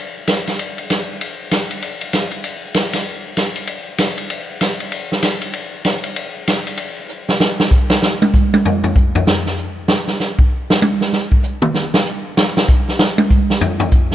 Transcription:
0.27 snare medium
0.27 hi-hat pedal medium
0.27 ride medium
0.47 snare soft
0.47 ride soft
0.59 ride medium
0.78 ride soft
0.90 snare medium
0.90 hi-hat pedal medium
0.90 ride medium
1.21 ride medium
1.51 snare medium
1.51 hi-hat pedal medium
1.51 ride medium
1.71 ride soft
1.82 ride medium
2.01 ride soft
2.13 snare medium
2.13 hi-hat pedal medium
2.13 ride medium
2.31 ride soft
2.44 ride medium
2.74 snare medium
2.74 hi-hat pedal medium
2.74 ride medium
2.93 snare soft
2.93 ride medium
3.37 snare medium
3.37 hi-hat pedal medium
3.37 ride medium
3.56 ride soft
3.67 ride medium
3.98 snare medium
3.98 hi-hat pedal medium
3.98 ride medium
4.18 ride soft
4.30 ride medium
4.61 snare medium
4.61 hi-hat pedal medium
4.61 ride medium
4.80 ride soft
4.92 ride medium
5.12 snare medium
5.23 snare medium
5.23 hi-hat pedal medium
5.23 ride medium
5.42 ride soft
5.54 ride medium
5.85 snare medium
5.85 hi-hat pedal soft
5.85 ride medium
6.04 ride soft
6.16 ride medium
6.47 snare medium
6.47 hi-hat pedal medium
6.47 ride medium
6.67 ride soft
6.77 ride medium
7.09 hi-hat pedal medium
7.29 snare medium
7.40 snare medium
7.60 snare medium
7.71 kick medium
7.71 hi-hat pedal medium
7.90 snare loud
8.02 snare medium
8.22 high tom loud
8.34 kick medium
8.34 hi-hat pedal medium
8.54 high tom medium
8.65 floor tom loud
8.84 floor tom medium
8.96 kick medium
8.96 hi-hat pedal medium
9.15 floor tom loud
9.27 snare medium
9.46 snare soft
9.57 hi-hat pedal medium
9.88 snare loud
10.07 snare soft
10.20 snare soft
10.20 hi-hat pedal medium
10.39 kick medium
10.70 snare loud
10.82 hi-hat pedal medium
10.82 high tom medium
11.01 snare soft
11.13 snare medium
11.32 kick medium
11.43 hi-hat pedal medium
11.62 mid tom loud
11.74 snare medium
11.94 snare loud
12.06 hi-hat pedal medium
12.37 snare loud
12.57 snare medium
12.69 kick medium
12.69 hi-hat pedal medium
12.88 snare soft
12.99 snare loud
13.18 high tom loud
13.30 kick medium
13.30 hi-hat pedal medium
13.50 snare medium
13.61 floor tom loud
13.80 floor tom loud
13.91 kick medium
13.91 hi-hat pedal medium
14.11 snare soft

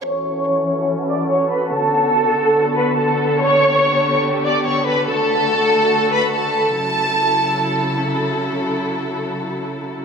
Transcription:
0.04 1.70 E3 medium
0.04 1.70 C#4 medium
0.04 3.36 F#4 medium
0.04 5.03 A4 medium
0.04 0.84 C#5 loud
0.04 0.84 C#6 medium
1.09 1.27 D5 medium
1.09 1.27 D6 medium
1.30 1.48 C#5 medium
1.30 1.48 C#6 medium
1.51 1.69 B4 medium
1.51 1.69 B5 medium
1.72 6.71 D3 medium
1.72 5.04 B3 medium
1.72 2.73 A4 loud
1.72 2.73 A5 medium
2.77 2.94 B4 medium
2.77 2.95 B5 medium
2.98 3.37 A4 medium
2.98 3.37 A5 medium
3.40 5.06 G4 medium
3.40 4.20 C#5 loud
3.40 4.20 C#6 medium
4.45 4.62 D5 medium
4.45 4.63 D6 medium
4.66 4.83 C#5 medium
4.66 4.84 C#6 medium
4.87 5.04 B4 medium
4.87 5.05 B5 medium
5.07 6.74 A3 medium
5.07 6.74 F#4 medium
5.07 6.08 A4 medium
5.07 6.74 A4 medium
5.07 6.09 A5 medium
6.13 6.30 B4 medium
6.13 6.31 B5 medium
6.33 6.73 A4 medium
6.33 6.73 A5 medium
6.75 10.05 C#3 medium
6.75 10.05 F#3 medium
6.75 10.05 E4 medium
6.75 10.05 A4 medium
6.75 7.97 A5 medium

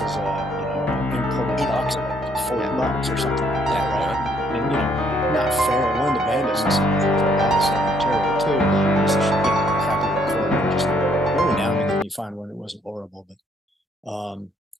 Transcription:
0.00 0.83 G1 medium
0.00 0.83 G2 medium
0.00 0.75 D3 medium
0.00 0.63 D4 medium
0.00 0.90 G4 medium
0.00 0.50 A#4 medium
0.00 0.90 D5 medium
0.00 0.14 G5 medium
0.00 0.26 A#5 medium
0.14 0.33 G5 medium
0.26 0.45 A#5 medium
0.38 0.58 G5 medium
0.50 0.70 A#4 medium
0.63 0.82 D4 medium
0.75 0.87 D3 medium
0.87 2.78 C2 medium
1.00 1.19 C3 medium
1.11 1.31 D#4 medium
1.24 1.43 A4 medium
1.36 1.55 D#4 medium
1.49 1.68 D#5 medium
1.61 1.80 A5 loud
1.73 1.92 D#5 medium
1.86 2.05 A5 medium
1.97 2.17 D#5 medium
2.10 2.29 A5 medium
2.22 2.41 D#5 medium
2.35 2.54 A5 medium
2.47 2.66 A4 medium
2.58 2.77 D#4 medium
2.70 2.82 C3 medium
2.82 4.71 C#2 medium
2.94 3.14 C#3 medium
3.07 3.26 E4 medium
3.19 3.38 G4 medium
3.30 3.49 A#4 medium
3.42 3.62 E5 medium
3.55 3.74 G5 medium
3.66 3.86 A#5 loud
3.79 3.98 G5 medium
3.91 4.10 A#5 medium
4.01 4.21 G5 medium
4.14 4.33 A#5 medium
4.26 4.45 G5 medium
4.38 4.57 A#4 medium
4.50 4.70 E4 medium
4.62 4.75 C#3 medium
4.74 6.62 D2 loud
4.86 5.06 A2 medium
4.98 5.18 D#4 medium
5.10 5.30 F#4 medium
5.22 5.42 C5 medium
5.34 5.54 D#5 medium
5.47 5.66 F#5 medium
5.59 5.78 C6 loud
5.71 5.90 F#5 medium
5.83 6.02 C6 medium
5.95 6.14 F#5 medium
6.07 6.26 C6 medium
6.20 6.39 F#5 medium
6.31 6.50 C5 medium
6.44 6.62 D#4 medium
6.54 6.67 A2 medium
6.66 8.55 G1 medium
6.66 8.56 G2 loud
6.79 6.98 D3 medium
6.91 7.10 D4 medium
7.02 7.22 G4 medium
7.13 7.33 A#4 medium
7.26 7.46 D5 medium
7.39 7.58 G5 medium
7.51 7.70 A#5 loud
7.63 7.82 G5 loud
7.75 7.95 A#5 medium
7.87 8.07 G5 medium
8.00 8.19 A#5 medium
8.13 8.31 G5 medium
8.23 8.43 A#4 medium
8.36 8.55 D4 medium
8.48 8.60 D3 medium
8.60 10.49 G1 loud
8.60 10.49 G2 loud
8.72 8.92 G3 medium
8.84 9.04 E4 medium
8.96 9.15 A4 medium
9.08 9.27 C#5 medium
9.21 9.40 E5 medium
9.32 9.51 A5 loud
9.44 9.63 C#6 loud
9.56 9.75 A5 medium
9.68 9.87 C#6 loud
9.79 9.99 A5 medium
9.90 10.11 C#6 medium
10.03 10.23 A5 loud
10.16 10.36 C#5 medium
10.28 10.48 E4 medium
10.40 10.53 G3 medium
10.51 11.47 F#1 loud
10.51 11.47 F#2 loud
10.64 10.84 F#3 medium
10.76 10.96 D4 medium
10.88 11.08 A4 medium
11.01 11.21 C5 medium
11.14 11.33 D5 medium
11.26 11.46 A5 medium
11.38 11.51 C6 loud
11.51 12.00 G2 medium
11.63 11.83 D3 medium
11.76 11.96 D4 medium
11.89 12.01 G4 medium

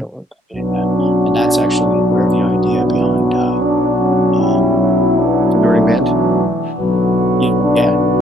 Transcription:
0.53 3.59 B1 soft
0.53 1.28 F#3 soft
0.53 0.91 B3 soft
0.53 2.12 D4 soft
0.53 2.05 F#4 soft
0.94 1.33 C#4 soft
1.33 2.88 F#3 soft
1.33 3.61 D4 soft
2.08 2.48 B3 soft
2.08 2.83 F#4 soft
2.50 3.63 B3 soft
2.86 3.25 E3 soft
2.86 4.42 F#4 soft
3.23 4.43 F#3 soft
3.62 6.42 B1 soft
3.62 4.41 D4 soft
3.62 4.01 D4 soft
4.01 5.18 C#4 soft
4.39 4.81 G3 soft
4.39 5.20 E4 soft
4.39 5.96 E4 soft
4.80 5.97 F#3 soft
5.19 5.58 B3 soft
5.19 5.98 D4 soft
5.57 5.97 A3 soft
5.96 6.75 E3 medium
5.96 6.45 F#3 soft
5.96 6.45 B3 soft
5.96 6.46 D4 soft
5.96 6.45 F#4 soft
6.79 8.21 B1 soft
6.79 8.21 D3 soft
6.79 7.63 F#3 soft
6.79 8.21 F#4 soft
6.79 8.21 B4 soft
7.62 8.21 D4 soft

